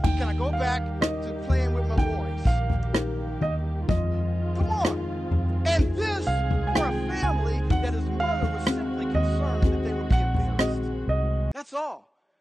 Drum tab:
CC |x---------------|----------------|----------------|
SD |----r-------r---|----r-------r---|----r-------r---|
FT |o-----o-o--o--o-|o--o--o-o--o----|o--o--o-o--o----|
BD |o-------o-o-----|o-------o-------|o-------o-o-----|